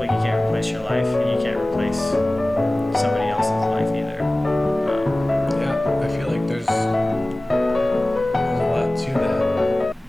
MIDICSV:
0, 0, Header, 1, 2, 480
1, 0, Start_track
1, 0, Tempo, 413508
1, 67, Time_signature, 4, 2, 24, 8
1, 11519, End_track
2, 0, Start_track
2, 0, Title_t, "Upright piano"
2, 0, Program_c, 0, 0
2, 104, Note_on_c, 0, 78, 84
2, 109, Note_on_c, 0, 33, 65
2, 115, Note_on_c, 0, 45, 68
2, 301, Control_c, 0, 64, 127
2, 365, Note_on_c, 0, 76, 75
2, 367, Note_off_c, 0, 78, 0
2, 381, Note_on_c, 0, 69, 58
2, 388, Note_on_c, 0, 73, 51
2, 499, Note_off_c, 0, 33, 0
2, 503, Note_off_c, 0, 45, 0
2, 562, Control_c, 0, 64, 0
2, 571, Note_on_c, 0, 52, 37
2, 572, Note_on_c, 0, 61, 37
2, 578, Note_on_c, 0, 57, 37
2, 829, Note_off_c, 0, 52, 0
2, 829, Note_off_c, 0, 61, 0
2, 834, Note_off_c, 0, 57, 0
2, 998, Note_off_c, 0, 69, 0
2, 1001, Note_off_c, 0, 73, 0
2, 1031, Note_on_c, 0, 35, 54
2, 1036, Note_off_c, 0, 76, 0
2, 1043, Note_on_c, 0, 47, 60
2, 1045, Note_on_c, 0, 75, 72
2, 1052, Note_on_c, 0, 69, 59
2, 1055, Note_on_c, 0, 71, 49
2, 1263, Control_c, 0, 64, 127
2, 1302, Note_off_c, 0, 69, 0
2, 1304, Note_off_c, 0, 71, 0
2, 1317, Note_off_c, 0, 75, 0
2, 1323, Note_on_c, 0, 73, 82
2, 1438, Note_off_c, 0, 35, 0
2, 1445, Note_off_c, 0, 47, 0
2, 1521, Control_c, 0, 64, 0
2, 1527, Note_on_c, 0, 54, 39
2, 1545, Note_on_c, 0, 59, 43
2, 1548, Note_on_c, 0, 57, 42
2, 1786, Note_off_c, 0, 54, 0
2, 1796, Note_off_c, 0, 73, 0
2, 1799, Note_off_c, 0, 59, 0
2, 1801, Note_off_c, 0, 57, 0
2, 1806, Note_on_c, 0, 71, 66
2, 1807, Note_on_c, 0, 68, 54
2, 1809, Note_on_c, 0, 64, 58
2, 2004, Note_on_c, 0, 40, 61
2, 2021, Note_on_c, 0, 56, 66
2, 2187, Control_c, 0, 64, 127
2, 2245, Note_off_c, 0, 68, 0
2, 2246, Note_off_c, 0, 64, 0
2, 2277, Note_off_c, 0, 71, 0
2, 2301, Note_on_c, 0, 74, 72
2, 2382, Note_off_c, 0, 40, 0
2, 2392, Note_off_c, 0, 56, 0
2, 2466, Note_on_c, 0, 42, 56
2, 2466, Note_on_c, 0, 73, 79
2, 2484, Note_off_c, 0, 74, 0
2, 2485, Control_c, 0, 64, 0
2, 2487, Note_on_c, 0, 57, 64
2, 2748, Note_off_c, 0, 73, 0
2, 2762, Note_on_c, 0, 74, 73
2, 2851, Note_off_c, 0, 42, 0
2, 2863, Note_off_c, 0, 57, 0
2, 2955, Note_off_c, 0, 74, 0
2, 2972, Note_on_c, 0, 45, 55
2, 2979, Note_on_c, 0, 76, 72
2, 2985, Note_on_c, 0, 68, 54
2, 2993, Note_on_c, 0, 61, 61
2, 2993, Note_on_c, 0, 71, 60
2, 3346, Note_off_c, 0, 45, 0
2, 3359, Note_off_c, 0, 61, 0
2, 3414, Note_off_c, 0, 68, 0
2, 3415, Note_on_c, 0, 44, 69
2, 3418, Note_off_c, 0, 71, 0
2, 3421, Note_on_c, 0, 78, 93
2, 3437, Note_on_c, 0, 71, 64
2, 3439, Note_on_c, 0, 74, 69
2, 3440, Note_on_c, 0, 59, 72
2, 3444, Note_off_c, 0, 76, 0
2, 3694, Note_off_c, 0, 71, 0
2, 3695, Note_off_c, 0, 74, 0
2, 3705, Note_off_c, 0, 78, 0
2, 3709, Note_on_c, 0, 80, 74
2, 3804, Note_off_c, 0, 44, 0
2, 3819, Note_off_c, 0, 59, 0
2, 3908, Note_off_c, 0, 80, 0
2, 3921, Note_on_c, 0, 45, 77
2, 3924, Note_on_c, 0, 33, 57
2, 3925, Note_on_c, 0, 81, 91
2, 3949, Note_on_c, 0, 73, 69
2, 3954, Note_on_c, 0, 76, 71
2, 4136, Control_c, 0, 64, 127
2, 4191, Note_off_c, 0, 73, 0
2, 4194, Note_off_c, 0, 76, 0
2, 4197, Note_off_c, 0, 81, 0
2, 4207, Note_on_c, 0, 78, 77
2, 4230, Note_on_c, 0, 73, 57
2, 4233, Note_on_c, 0, 69, 57
2, 4324, Note_off_c, 0, 45, 0
2, 4325, Note_off_c, 0, 33, 0
2, 4391, Note_on_c, 0, 52, 39
2, 4391, Note_on_c, 0, 57, 39
2, 4394, Note_on_c, 0, 61, 42
2, 4405, Control_c, 0, 64, 0
2, 4654, Note_off_c, 0, 52, 0
2, 4654, Note_off_c, 0, 57, 0
2, 4657, Note_off_c, 0, 61, 0
2, 4842, Note_off_c, 0, 73, 0
2, 4844, Note_off_c, 0, 69, 0
2, 4869, Note_on_c, 0, 50, 67
2, 4873, Note_on_c, 0, 76, 71
2, 4877, Note_off_c, 0, 78, 0
2, 4880, Note_on_c, 0, 38, 57
2, 5097, Control_c, 0, 64, 127
2, 5151, Note_off_c, 0, 76, 0
2, 5161, Note_on_c, 0, 74, 82
2, 5167, Note_on_c, 0, 69, 62
2, 5177, Note_on_c, 0, 66, 65
2, 5277, Note_off_c, 0, 50, 0
2, 5283, Note_off_c, 0, 38, 0
2, 5364, Control_c, 0, 64, 0
2, 5389, Note_on_c, 0, 54, 52
2, 5392, Note_on_c, 0, 57, 46
2, 5401, Note_on_c, 0, 62, 48
2, 5605, Note_off_c, 0, 69, 0
2, 5610, Note_off_c, 0, 66, 0
2, 5635, Note_off_c, 0, 74, 0
2, 5642, Note_off_c, 0, 54, 0
2, 5644, Note_off_c, 0, 57, 0
2, 5650, Note_off_c, 0, 62, 0
2, 5657, Note_on_c, 0, 73, 84
2, 5669, Note_on_c, 0, 64, 63
2, 5675, Note_on_c, 0, 69, 61
2, 5868, Note_on_c, 0, 49, 76
2, 5872, Note_on_c, 0, 37, 68
2, 6058, Control_c, 0, 64, 127
2, 6097, Note_off_c, 0, 64, 0
2, 6100, Note_off_c, 0, 69, 0
2, 6123, Note_off_c, 0, 73, 0
2, 6140, Note_on_c, 0, 76, 89
2, 6259, Note_off_c, 0, 49, 0
2, 6262, Note_off_c, 0, 37, 0
2, 6322, Control_c, 0, 64, 0
2, 6323, Note_off_c, 0, 76, 0
2, 6352, Note_on_c, 0, 52, 47
2, 6354, Note_on_c, 0, 73, 80
2, 6362, Note_on_c, 0, 57, 45
2, 6366, Note_on_c, 0, 61, 45
2, 6370, Note_on_c, 0, 64, 58
2, 6373, Note_on_c, 0, 69, 58
2, 6603, Note_off_c, 0, 64, 0
2, 6604, Note_off_c, 0, 52, 0
2, 6604, Note_off_c, 0, 69, 0
2, 6609, Note_on_c, 0, 74, 82
2, 6611, Note_off_c, 0, 57, 0
2, 6612, Note_off_c, 0, 73, 0
2, 6614, Note_off_c, 0, 61, 0
2, 6793, Note_on_c, 0, 49, 64
2, 6795, Note_on_c, 0, 37, 64
2, 6798, Note_off_c, 0, 74, 0
2, 6806, Note_on_c, 0, 76, 72
2, 6815, Note_on_c, 0, 69, 60
2, 6823, Note_on_c, 0, 73, 57
2, 7199, Note_off_c, 0, 49, 0
2, 7200, Note_off_c, 0, 37, 0
2, 7249, Note_off_c, 0, 69, 0
2, 7253, Note_off_c, 0, 73, 0
2, 7277, Note_off_c, 0, 76, 0
2, 7278, Note_on_c, 0, 61, 51
2, 7283, Note_on_c, 0, 52, 57
2, 7286, Note_on_c, 0, 57, 47
2, 7539, Note_off_c, 0, 61, 0
2, 7543, Note_off_c, 0, 52, 0
2, 7545, Note_off_c, 0, 57, 0
2, 7754, Note_on_c, 0, 78, 110
2, 7755, Note_on_c, 0, 33, 72
2, 7763, Note_on_c, 0, 45, 82
2, 7776, Note_on_c, 0, 69, 74
2, 7789, Note_on_c, 0, 73, 84
2, 7951, Control_c, 0, 64, 127
2, 8024, Note_off_c, 0, 69, 0
2, 8031, Note_off_c, 0, 73, 0
2, 8032, Note_off_c, 0, 78, 0
2, 8052, Note_on_c, 0, 76, 89
2, 8160, Note_off_c, 0, 33, 0
2, 8164, Note_off_c, 0, 45, 0
2, 8239, Control_c, 0, 64, 0
2, 8252, Note_on_c, 0, 54, 50
2, 8254, Note_on_c, 0, 57, 44
2, 8264, Note_on_c, 0, 61, 53
2, 8509, Note_off_c, 0, 54, 0
2, 8511, Note_off_c, 0, 57, 0
2, 8518, Note_off_c, 0, 61, 0
2, 8705, Note_on_c, 0, 47, 80
2, 8709, Note_on_c, 0, 75, 102
2, 8714, Note_on_c, 0, 35, 64
2, 8719, Note_off_c, 0, 76, 0
2, 8735, Note_on_c, 0, 69, 70
2, 8737, Note_on_c, 0, 71, 71
2, 8949, Control_c, 0, 64, 127
2, 8984, Note_off_c, 0, 69, 0
2, 8985, Note_off_c, 0, 71, 0
2, 8989, Note_off_c, 0, 75, 0
2, 8997, Note_on_c, 0, 73, 99
2, 9114, Note_off_c, 0, 47, 0
2, 9120, Note_off_c, 0, 35, 0
2, 9190, Note_on_c, 0, 54, 58
2, 9196, Note_on_c, 0, 59, 57
2, 9197, Control_c, 0, 64, 0
2, 9199, Note_on_c, 0, 57, 57
2, 9453, Note_off_c, 0, 54, 0
2, 9458, Note_off_c, 0, 59, 0
2, 9460, Note_off_c, 0, 57, 0
2, 9469, Note_on_c, 0, 71, 90
2, 9473, Note_off_c, 0, 73, 0
2, 9668, Note_off_c, 0, 71, 0
2, 9680, Note_on_c, 0, 40, 88
2, 9681, Note_on_c, 0, 28, 73
2, 9688, Note_on_c, 0, 78, 106
2, 9704, Note_on_c, 0, 71, 91
2, 9899, Control_c, 0, 64, 127
2, 9948, Note_off_c, 0, 71, 0
2, 9959, Note_off_c, 0, 78, 0
2, 9980, Note_on_c, 0, 76, 82
2, 9992, Note_on_c, 0, 68, 60
2, 9994, Note_on_c, 0, 71, 58
2, 10083, Note_off_c, 0, 28, 0
2, 10083, Note_off_c, 0, 40, 0
2, 10162, Control_c, 0, 64, 0
2, 10162, Note_on_c, 0, 52, 56
2, 10165, Note_on_c, 0, 56, 53
2, 10176, Note_on_c, 0, 59, 54
2, 10422, Note_off_c, 0, 52, 0
2, 10424, Note_off_c, 0, 56, 0
2, 10432, Note_off_c, 0, 59, 0
2, 10603, Note_off_c, 0, 68, 0
2, 10604, Note_off_c, 0, 71, 0
2, 10614, Note_on_c, 0, 30, 79
2, 10626, Note_on_c, 0, 42, 82
2, 10629, Note_on_c, 0, 75, 91
2, 10633, Note_on_c, 0, 69, 74
2, 10643, Note_off_c, 0, 76, 0
2, 10651, Note_on_c, 0, 71, 70
2, 10857, Control_c, 0, 64, 127
2, 10892, Note_off_c, 0, 69, 0
2, 10901, Note_off_c, 0, 71, 0
2, 10909, Note_off_c, 0, 75, 0
2, 10920, Note_on_c, 0, 73, 101
2, 11028, Note_off_c, 0, 30, 0
2, 11034, Note_off_c, 0, 42, 0
2, 11093, Note_off_c, 0, 73, 0
2, 11103, Note_on_c, 0, 57, 52
2, 11110, Note_on_c, 0, 73, 107
2, 11114, Note_on_c, 0, 66, 83
2, 11116, Note_on_c, 0, 59, 55
2, 11123, Control_c, 0, 64, 0
2, 11125, Note_on_c, 0, 69, 83
2, 11368, Note_off_c, 0, 57, 0
2, 11372, Note_off_c, 0, 66, 0
2, 11377, Note_off_c, 0, 59, 0
2, 11378, Note_off_c, 0, 69, 0
2, 11380, Note_on_c, 0, 75, 86
2, 11390, Note_off_c, 0, 73, 0
2, 11519, Note_off_c, 0, 75, 0
2, 11519, End_track
0, 0, End_of_file